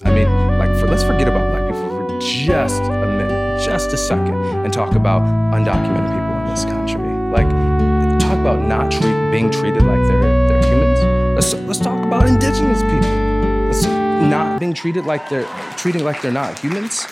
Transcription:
<<
  \new Staff \with { instrumentName = "Flugelhorn" } { \time 3/4 \key d \major \tempo 4 = 74 cis''16 b'16 d''4. a'16 b'8 r16 | cis''16 b'16 d''4. g'16 b'16 g'8 | e'2~ e'8 fis'8~ | fis'4. g'8 a'8 a'8 |
b'8 cis''4.~ cis''16 r16 a'8~ | a'2 g'4 | }
  \new Staff \with { instrumentName = "Steel-string acoustic guitar" } { \time 3/4 \key d \major << { <fis b d' fis'>4 fis'4. b8 | <b d' g'>4 g'2 | r4 <e cis'>4 cis'4 | r8 a8 e'2 |
r8 b8 d'4 b4 | r8 a8 d'4 a4 | } \\ { fis,2. | g,2 fis,8 g,8 | a,4 a,2 | d2 d8 cis8 |
b,4. fis4 fis8 | g,4. g4 g8 | } >> }
  \new Staff \with { instrumentName = "Upright bass" } { \clef bass \time 3/4 \key d \major fis,,2 r4 | g,,2 r4 | a,,4 a,,2 | d,2 r4 |
b,,2 r4 | g,,2 r4 | }
  \new DrumStaff \with { instrumentName = "Drums" } \drummode { \time 3/4 r4 r4 r4 | r4 r4 r4 | r4 r4 r4 | <bd cymr>4 sn4 <cymr sn>8 cymr8 |
<bd cymr>4 <cymr sn>4 <cymr sn>4 | <bd cymr>4 <cymr sn>4 <cymr sn>8 cymr8 | }
>>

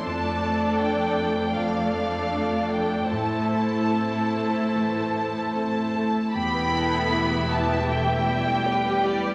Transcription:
<<
  \new Staff \with { instrumentName = "Violin section" } { \time 4/4 \key e \phrygian \tempo 4 = 78 a''4 g''4 f''4. g''8 | a''2. a''4 | b''4. a''8 g''4. d''8 | }
  \new Staff \with { instrumentName = "Violin section" } { \time 4/4 \key e \phrygian << { d''2 d''2 | c''2.~ c''8. r16 | g''4 e''2 b'4 | } \\ { a'2 a'2 | a'2.~ a'8. r16 | g'8 a'8 g'8 g'2~ g'8 | } >> }
  \new Staff \with { instrumentName = "Viola section" } { \time 4/4 \key e \phrygian << { d'2 d'2 | e'2.~ e'8. r16 | e'2 e'4 g'8 g'8 | } \\ { a2 a2 | a2.~ a8. r16 | b2 a8 g4. | } >> }
  \new Staff \with { instrumentName = "Grand piano" } { \time 4/4 \key e \phrygian f,8 <a a'>8 <d' a'>8 <a a'>8 f,8 <a a'>8 <d' a'>8 <a a'>8 | a,8 <a a'>8 <c' a'>8 <a a'>8 e8 <a a'>8 <c' a'>8 <a a'>8 | e,16 b'16 b16 a16 b16 b'16 e'16 b'16 b,16 b'16 b16 a16 b16 b'16 e'16 b'16 | }
  \new Staff \with { instrumentName = "Cello section" } { \clef bass \time 4/4 \key e \phrygian f,1 | a,2.~ a,8. r16 | e,1 | }
  \new Staff \with { instrumentName = "Double bass section" } { \clef bass \time 4/4 \key e \phrygian r1 | r1 | e,,1 | }
>>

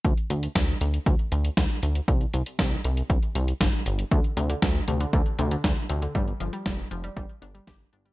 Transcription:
<<
  \new Staff \with { instrumentName = "Synth arpeggio sound" } { \clef bass \time 4/4 \key g \dorian \tempo 4 = 118 r1 | r1 | d16 r16 c16 d16 d16 r16 c16 d16 d16 r16 c16 d16 d16 r16 c16 d16 | g16 r16 f16 g16 g16 r16 f16 g16 g16 r16 d'16 g16 g'16 r16 d'16 g16 | }
  \new Staff \with { instrumentName = "Analog synth bass" } { \clef bass \time 4/4 \key g \dorian d,8 d,8 d,8 d,8 d,8 d,8 d,8 d,8 | c,8 c,8 c,8 c,8 c,8 c,8 g,,8 g,,8 | d,8 d,8 d,8 d,8 d,8 d,8 d,8 d,8 | g,,8 g,,8 f,,8 f,,8 g,,8 g,,8 g,,8 g,,8 | }
  \new DrumStaff \with { instrumentName = "Drums" } \drummode { \time 4/4 <hh bd>16 hh16 hh16 hh16 <hh bd sn>16 hh16 hh16 hh16 <hh bd>16 hh16 hh16 hh16 <hh bd sn>16 hh16 hh16 hh16 | <hh bd>16 hh16 hh16 hh16 <hh bd sn>16 hh16 hh16 hh16 <hh bd>16 hh16 hh16 hh16 <hh bd sn>16 hh16 hh16 hh16 | <hh bd>16 hh16 hh16 hh16 <hh bd sn>16 hh16 hh16 hh16 <hh bd>16 hh16 hh16 hh16 <hh bd sn>16 hh16 hh16 hh16 | <hh bd>16 hh16 hh16 hh16 <hh bd sn>16 hh16 hh16 hh16 <hh bd>16 hh16 hh16 hh16 <hh bd sn>16 hh16 hh16 hh16 | }
>>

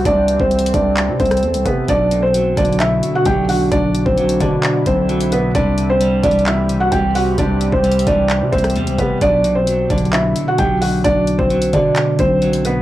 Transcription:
<<
  \new Staff \with { instrumentName = "Felt piano" } { \time 4/4 \key b \phrygian \tempo 4 = 131 <d' d''>8. <c' c''>8. <d' d''>4 <c' c''>4 <b b'>8 | <d' d''>8. <c' c''>8. <d' d''>8 <e' e''>8. <fis' fis''>16 <g' g''>8 <fis' fis''>8 | <d' d''>8. <c' c''>8. <d' d''>4 <c' c''>4 <b b'>8 | <d' d''>8. <c' c''>8. <d' d''>8 <e' e''>8. <fis' fis''>16 <g' g''>8 <fis' fis''>8 |
<d' d''>8. <c' c''>8. <d' d''>4 <c' c''>4 <b b'>8 | <d' d''>8. <c' c''>8. <d' d''>8 <e' e''>8. <fis' fis''>16 <g' g''>8 <fis' fis''>8 | <d' d''>8. <c' c''>8. <d' d''>4 <c' c''>4 <b b'>8 | }
  \new Staff \with { instrumentName = "Ambient pad" } { \time 4/4 \key b \phrygian << { a'1 | fis'1 | e'1 | g'1~ |
g'1 | r1 | r1 | } \\ { <e c'>1 | <d d'>1~ | <d d'>1 | <e c'>1~ |
<e c'>1 | r1 | r1 | } >> }
  \new Staff \with { instrumentName = "Clean electric guitar" } { \clef bass \time 4/4 \key b \phrygian r1 | b,8 b,8 fis8 d8 b,8 b,8 fis8 d8~ | d4 fis8 d4. fis8 b,8 | c8 c8 g8 e8 c8 c8 g8 c8 |
c8 c8 g8 e8 c8 c8 g8 c8 | b,8 b,8 fis8 d8 b,8 b,8 fis8 d8~ | d4 fis8 d4. fis8 b,8 | }
  \new Staff \with { instrumentName = "808-style bass" } { \clef bass \time 4/4 \key b \phrygian c,8. c,8. c,8. c16 c,8 e,16 c,16 c8 | b,,4. b,,4 r8 b,,4 | b,,8. b,,8. b,4 b,,4. | c,4. c,4. c,4 |
c,8. c,8. c,8. c16 c,8 e,16 c,16 c8 | b,,4. b,,4 r8 b,,4 | b,,8. b,,8. b,4 b,,4. | }
  \new DrumStaff \with { instrumentName = "Drums" } \drummode { \time 4/4 <hh bd>8 hh16 bd16 \tuplet 3/2 { hh16 hh16 hh16 <hh bd>16 r16 r16 } <hc hh>8 <hh bd>32 hh32 <hh ss>32 hh32 hh16 hh16 <hh bd>8 | <hh bd>8 hh8 \tuplet 3/2 { hh16 r16 r16 <hh bd>16 hh16 hh16 } <hc hh>8 hh8 <hh bd>8 hho8 | <hh bd>8 hh16 bd16 hh16 hh16 <hh bd>8 <hc hh>8 <hh bd>8 hh16 hh16 hh8 | <hh bd>8 hh8 \tuplet 3/2 { hh16 r16 r16 <hh bd>16 hh16 hh16 } <hc hh>8 hh8 <hh bd>8 hho8 |
<hh bd>8 hh16 bd16 \tuplet 3/2 { hh16 hh16 hh16 <hh bd>16 r16 r16 } <hc hh>8 <hh bd>32 hh32 <hh ss>32 hh32 hh16 hh16 <hh bd>8 | <hh bd>8 hh8 \tuplet 3/2 { hh16 r16 r16 <hh bd>16 hh16 hh16 } <hc hh>8 hh8 <hh bd>8 hho8 | <hh bd>8 hh16 bd16 hh16 hh16 <hh bd>8 <hc hh>8 <hh bd>8 hh16 hh16 hh8 | }
>>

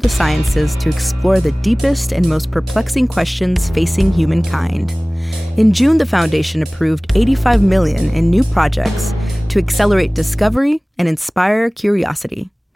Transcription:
<<
  \new Staff \with { instrumentName = "Fingered electric bass" } { \clef bass \time 4/4 \key b \minor \tempo 4 = 68 b,,1 | e,1 | a,,1 | }
  \new DrumStaff \with { instrumentName = "Drums" } \drummode { \time 4/4 <cymc bd>8 <hh bd>8 hh8 hh8 hh8 hh8 hh8 hh8 | <hh bd>8 <hh bd>8 hh8 hh8 hh8 hh8 hh8 hh8 | <hh bd>8 <hh bd>8 hh8 hh8 <hh sn>8 hh8 hh8 hh8 | }
>>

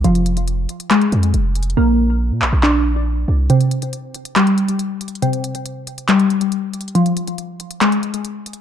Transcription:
<<
  \new Staff \with { instrumentName = "Synth pluck" } { \clef bass \time 4/4 \key f \dorian \tempo 4 = 139 f2 aes2 | bes2 d'2 | c2 g2 | c2 g2 |
f2 aes2 | }
  \new Staff \with { instrumentName = "808-style bass" } { \clef bass \time 4/4 \key f \dorian f,,4. r4 f,8 f,,4 | bes,,4~ bes,,16 bes,16 bes,,16 bes,,4.~ bes,,16 c,8 | r1 | r1 |
r1 | }
  \new DrumStaff \with { instrumentName = "Drums" } \drummode { \time 4/4 hh16 hh16 hh16 hh16 hh8 hh16 hh16 <hc hh>16 hh16 hh16 hh16 \tuplet 3/2 { hh16 r16 r16 hh16 hh16 hh16 } | r4 r8 hc8 hc4 r4 | hh16 hh16 hh16 hh16 hh8 hh16 hh16 <hc hh>16 hh16 hh16 hh16 \tuplet 3/2 { hh16 r16 r16 hh16 hh16 hh16 } | hh16 hh16 hh16 hh16 hh8 hh16 hh16 <hc hh>16 hh16 hh16 hh16 \tuplet 3/2 { hh16 r16 r16 hh16 hh16 hh16 } |
hh16 hh16 hh16 hh16 hh8 hh16 hh16 <hc hh>16 hh16 hh16 hh16 \tuplet 3/2 { hh16 r16 r16 hh16 hh16 r16 } | }
>>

